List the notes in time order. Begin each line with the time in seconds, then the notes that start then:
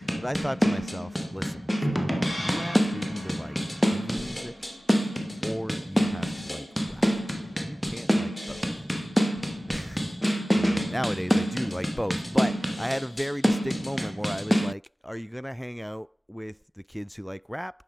0.08 kick, closed hi-hat
0.35 kick, snare, closed hi-hat
0.62 snare, closed hi-hat
0.88 closed hi-hat
1.16 kick, closed hi-hat
1.42 kick, closed hi-hat
1.69 snare
1.82 high tom
1.96 mid tom
2.09 floor tom
2.22 kick, crash, tambourine
2.49 kick, snare, closed hi-hat, tambourine
2.75 snare, closed hi-hat, tambourine
3.02 kick, closed hi-hat
3.16 closed hi-hat
3.29 kick, closed hi-hat
3.56 kick, closed hi-hat, tambourine
3.70 closed hi-hat
3.83 snare, closed hi-hat, tambourine
4.09 kick, open hi-hat, tambourine
4.36 closed hi-hat, tambourine
4.63 closed hi-hat, tambourine
4.89 snare, closed hi-hat, tambourine
5.16 kick, closed hi-hat
5.30 closed hi-hat
5.43 kick, closed hi-hat
5.70 kick, closed hi-hat, tambourine
5.96 snare, closed hi-hat, tambourine
6.23 kick, open hi-hat, tambourine
6.49 closed hi-hat, tambourine
6.76 kick, snare, closed hi-hat, tambourine
7.03 snare, closed hi-hat, tambourine
7.29 kick, closed hi-hat, tambourine
7.56 kick, closed hi-hat
7.83 kick, closed hi-hat, tambourine
7.97 closed hi-hat
8.09 snare, closed hi-hat, tambourine
8.36 open hi-hat, tambourine
8.63 kick, closed hi-hat, tambourine
8.90 kick, snare, closed hi-hat, tambourine
9.16 snare, closed hi-hat, tambourine
9.43 kick, closed hi-hat, tambourine
9.70 kick, closed hi-hat, tambourine
9.97 kick, closed hi-hat, tambourine
10.24 snare, tambourine
10.50 snare, tambourine
10.64 snare
10.77 kick, closed hi-hat, tambourine
11.04 kick, snare, closed hi-hat, tambourine
11.30 snare, closed hi-hat, tambourine
11.57 kick, closed hi-hat
11.71 closed hi-hat
11.84 kick, closed hi-hat, tambourine
12.11 kick, closed hi-hat, tambourine
12.25 closed hi-hat
12.38 snare, closed hi-hat, tambourine
12.64 kick, open hi-hat, tambourine
12.91 closed hi-hat, tambourine
13.17 closed hi-hat, tambourine
13.44 snare, closed hi-hat, tambourine
13.70 kick, closed hi-hat
13.84 closed hi-hat
13.98 kick, closed hi-hat
14.24 kick, closed hi-hat, tambourine
14.38 closed hi-hat
14.51 snare, closed hi-hat, tambourine